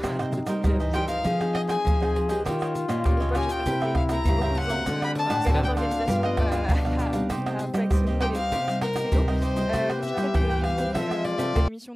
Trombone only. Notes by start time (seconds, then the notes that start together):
0.04 D#4
1.25 G#4
2.45 F4
3.67 E4
4.87 D4
6.09 F4
6.69 D4
7.30 C4
9.73 G4
10.94 F4